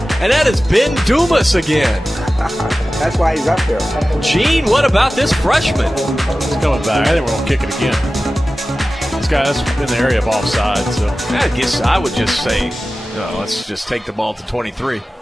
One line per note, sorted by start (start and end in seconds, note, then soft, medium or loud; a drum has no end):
0.00 2.24 E3 medium
0.00 2.24 B3 medium
0.00 5.71 A4 medium
0.00 2.24 B4 medium
0.10 kick loud
0.10 clap loud
0.10 closed hi-hat medium
0.21 closed hi-hat soft
0.32 0.39 A1 loud
0.32 open hi-hat loud
0.43 0.50 A1 medium
0.43 closed hi-hat medium
0.54 kick loud
0.54 closed hi-hat medium
0.64 0.71 A1 medium
0.64 closed hi-hat soft
0.75 open hi-hat loud
0.86 0.93 A1 medium
0.86 closed hi-hat medium
0.97 kick loud
0.97 clap loud
0.97 closed hi-hat medium
1.08 1.15 A1 medium
1.08 closed hi-hat soft
1.19 1.26 A1 medium
1.19 open hi-hat loud
1.30 1.37 A1 medium
1.30 closed hi-hat medium
1.41 kick loud
1.41 closed hi-hat medium
1.52 1.58 A1 medium
1.52 closed hi-hat soft
1.62 open hi-hat loud
1.73 1.80 A1 medium
1.73 closed hi-hat medium
1.84 kick loud
1.84 clap loud
1.84 closed hi-hat medium
1.95 closed hi-hat soft
2.06 2.13 A1 medium
2.06 open hi-hat loud
2.17 2.24 A1 medium
2.17 closed hi-hat medium
2.28 9.19 C#3 medium
2.28 5.72 A3 medium
2.28 5.72 F#4 medium
2.28 kick loud
2.28 closed hi-hat medium
2.38 2.45 A1 medium
2.38 closed hi-hat soft
2.49 open hi-hat loud
2.60 2.67 A1 medium
2.60 closed hi-hat soft
2.71 kick loud
2.71 clap loud
2.71 closed hi-hat medium
2.82 2.89 A1 medium
2.82 closed hi-hat soft
2.93 3.00 A1 medium
2.93 open hi-hat loud
3.04 3.10 A1 medium
3.04 closed hi-hat medium
3.14 kick loud
3.14 closed hi-hat medium
3.25 3.32 A1 medium
3.25 closed hi-hat soft
3.36 open hi-hat loud
3.47 3.54 A1 medium
3.47 closed hi-hat medium
3.58 kick loud
3.58 clap loud
3.58 closed hi-hat medium
3.69 closed hi-hat soft
3.80 3.87 A1 medium
3.80 open hi-hat loud
3.90 3.97 A1 medium
3.90 closed hi-hat medium
4.01 kick loud
4.01 closed hi-hat medium
4.12 4.19 A1 medium
4.12 closed hi-hat soft
4.23 open hi-hat loud
4.34 4.41 A1 medium
4.34 closed hi-hat soft
4.45 kick loud
4.45 clap loud
4.45 closed hi-hat medium
4.56 4.63 A1 medium
4.56 closed hi-hat soft
4.67 4.74 A1 medium
4.67 open hi-hat loud
4.77 4.84 A1 medium
4.77 closed hi-hat medium
4.88 kick loud
4.88 closed hi-hat medium
4.99 5.06 A1 medium
4.99 closed hi-hat soft
5.10 open hi-hat loud
5.21 5.28 A1 medium
5.21 closed hi-hat soft
5.32 kick loud
5.32 clap loud
5.32 closed hi-hat medium
5.43 closed hi-hat soft
5.54 5.61 A1 medium
5.54 open hi-hat loud
5.64 5.71 A1 medium
5.64 closed hi-hat soft
5.75 9.20 G#3 medium
5.75 5.80 C#4 loud
5.75 9.20 E4 medium
5.75 9.20 G#4 medium
5.75 kick loud
5.75 closed hi-hat medium
5.75 shekere medium
5.86 5.93 C#2 medium
5.86 5.90 E4 loud
5.86 closed hi-hat soft
5.86 shekere soft
5.97 6.03 C#5 medium
5.97 open hi-hat loud
5.97 shekere medium
6.08 6.15 C#2 medium
6.08 6.14 C#4 loud
6.08 closed hi-hat soft
6.08 shekere soft
6.18 6.21 G#3 medium
6.18 kick loud
6.18 clap loud
6.18 closed hi-hat medium
6.18 shekere soft
6.30 6.37 C#2 medium
6.30 6.34 C#4 loud
6.30 closed hi-hat soft
6.30 shekere soft
6.41 6.47 C#2 medium
6.41 6.45 C#4 loud
6.41 open hi-hat loud
6.41 shekere loud
6.51 6.58 C#2 medium
6.51 6.56 E4 loud
6.51 closed hi-hat medium
6.51 shekere soft
6.62 6.69 C#5 medium
6.62 kick loud
6.62 closed hi-hat medium
6.62 shekere medium
6.73 6.80 C#2 medium
6.73 6.80 C#4 loud
6.73 closed hi-hat soft
6.73 shekere soft
6.84 6.87 G#3 medium
6.84 open hi-hat loud
6.84 shekere medium
6.95 7.02 C#2 medium
6.95 6.99 C#4 loud
6.95 closed hi-hat medium
6.95 shekere soft
7.06 7.10 C#4 loud
7.06 kick loud
7.06 clap loud
7.06 closed hi-hat medium
7.06 shekere medium
7.17 7.21 E4 loud
7.17 closed hi-hat soft
7.17 shekere soft
7.27 7.34 C#2 medium
7.27 7.34 C#5 medium
7.27 open hi-hat loud
7.27 shekere medium
7.38 7.45 C#2 medium
7.38 7.45 C#4 loud
7.38 closed hi-hat medium
7.38 shekere soft
7.49 7.52 G#3 medium
7.49 kick loud
7.49 closed hi-hat medium
7.49 shekere soft
7.60 7.67 C#2 medium
7.60 7.64 C#4 loud
7.60 closed hi-hat soft
7.60 shekere soft
7.71 7.75 C#4 loud
7.71 open hi-hat loud
7.71 shekere medium
7.82 7.89 C#2 medium
7.82 7.86 E4 loud
7.82 closed hi-hat medium
7.82 shekere soft
7.93 7.99 C#5 medium
7.93 kick loud
7.93 clap loud
7.93 closed hi-hat medium
7.93 shekere medium
8.04 8.11 C#2 medium
8.04 8.10 C#4 loud
8.04 closed hi-hat soft
8.04 shekere soft
8.14 8.21 C#2 medium
8.14 8.17 G#3 medium
8.14 open hi-hat loud
8.14 shekere medium
8.25 8.32 C#2 medium
8.25 8.30 C#4 loud
8.25 closed hi-hat medium
8.25 shekere soft
8.36 8.41 C#4 loud
8.36 kick loud
8.36 closed hi-hat medium
8.36 shekere soft
8.47 8.54 C#2 medium
8.47 8.51 E4 loud
8.47 closed hi-hat soft
8.47 shekere soft
8.58 8.64 C#5 medium
8.58 open hi-hat loud
8.58 shekere medium
8.69 8.76 C#2 medium
8.69 8.75 C#4 loud
8.69 closed hi-hat medium
8.69 shekere soft
8.80 8.82 G#3 medium
8.80 kick loud
8.80 clap loud
8.80 closed hi-hat medium
8.80 shekere medium
8.91 8.95 C#4 loud
8.91 closed hi-hat soft
8.91 shekere soft
9.01 9.08 C#2 loud
9.01 9.06 C#4 loud
9.01 open hi-hat loud
9.01 shekere medium
9.12 9.19 C#2 medium
9.12 9.17 E4 loud
9.12 closed hi-hat medium
9.12 shekere soft
9.23 12.68 D3 medium
9.23 12.68 B3 medium
9.23 12.68 F#4 medium
9.23 12.68 A4 medium
9.23 9.30 B4 medium
9.23 kick loud
9.23 closed hi-hat medium
9.23 shekere medium
9.34 9.41 B1 medium
9.34 9.40 B3 loud
9.34 closed hi-hat soft
9.34 shekere soft
9.45 9.48 F#3 medium
9.45 open hi-hat loud
9.45 shekere medium
9.55 9.63 B1 medium
9.55 9.60 B3 loud
9.55 closed hi-hat medium
9.55 shekere soft
9.67 9.71 B3 loud
9.67 kick loud
9.67 clap loud
9.67 closed hi-hat medium
9.67 shekere soft
9.78 9.85 B1 medium
9.78 9.82 D4 loud
9.78 closed hi-hat soft
9.78 shekere soft
9.88 9.95 B1 loud
9.88 9.95 B4 medium
9.88 open hi-hat loud
9.88 shekere medium
9.99 10.06 B1 medium
9.99 10.06 B3 loud
9.99 closed hi-hat medium
9.99 shekere soft
10.10 10.13 F#3 medium
10.10 kick loud
10.10 closed hi-hat medium
10.10 shekere medium
10.21 10.28 B1 medium
10.21 10.25 B3 loud
10.21 closed hi-hat soft
10.21 shekere soft
10.32 10.36 B3 loud
10.32 open hi-hat loud
10.32 shekere medium
10.43 10.50 B1 medium
10.43 10.47 D4 loud
10.43 closed hi-hat medium
10.43 shekere soft
10.54 10.60 B4 medium
10.54 kick loud
10.54 clap loud
10.54 closed hi-hat medium
10.54 shekere medium
10.64 10.71 B3 loud
10.64 closed hi-hat soft
10.64 shekere soft
10.75 10.82 B1 medium
10.75 10.78 F#3 medium
10.75 open hi-hat loud
10.75 shekere medium
10.86 10.93 B1 medium
10.86 10.90 B3 loud
10.86 closed hi-hat medium
10.86 shekere soft
10.97 11.01 B3 loud
10.97 kick loud
10.97 closed hi-hat medium
10.97 shekere medium
11.08 11.15 B1 medium
11.08 11.12 D4 loud
11.08 closed hi-hat soft
11.08 shekere soft
11.19 11.25 B4 medium
11.19 open hi-hat loud
11.19 shekere medium
11.29 11.37 B1 medium
11.29 11.36 B3 loud
11.29 closed hi-hat medium
11.29 shekere soft
11.41 11.43 F#3 medium
11.41 kick loud
11.41 clap loud
11.41 closed hi-hat medium
11.41 shekere medium
11.51 11.58 B1 medium
11.51 11.56 B3 loud
11.51 closed hi-hat soft
11.51 shekere soft
11.62 11.69 B1 medium
11.62 11.67 B3 loud
11.62 clap medium
11.62 open hi-hat loud
11.62 shekere medium
11.73 11.80 B1 medium
11.73 11.77 D4 loud
11.73 closed hi-hat medium
11.73 shekere soft
11.84 11.90 B4 medium
11.84 kick loud
11.84 closed hi-hat medium
11.84 shekere soft
11.95 12.02 F#1 medium
11.95 12.01 B3 loud
11.95 closed hi-hat soft
11.95 shekere soft
12.05 12.08 F#3 medium
12.05 open hi-hat loud
12.05 shekere medium
12.17 12.24 A1 medium
12.17 12.21 B3 loud
12.17 closed hi-hat medium
12.17 shekere soft
12.28 12.32 B3 loud
12.28 clap loud
12.28 closed hi-hat medium
12.28 shekere soft
12.38 12.43 D4 loud
12.38 closed hi-hat soft
12.38 shekere soft
12.49 12.56 B1 medium
12.49 12.56 B4 medium
12.49 open hi-hat loud
12.49 shekere medium
12.60 12.67 B1 medium
12.60 12.67 B3 loud
12.60 closed hi-hat medium
12.60 shekere soft
12.71 13.63 B2 medium
12.71 13.63 A3 medium
12.71 13.63 E4 medium
12.71 13.63 A4 medium
12.71 crash medium
12.71 downlifter medium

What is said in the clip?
And that is Ben Dumas again. That's why he's up here. Gene, what about this freshman? He's coming back. I think we're going to kick it again. This guy's in the area of offside, so. I guess I would just say, you know, let's just take the ball to 23.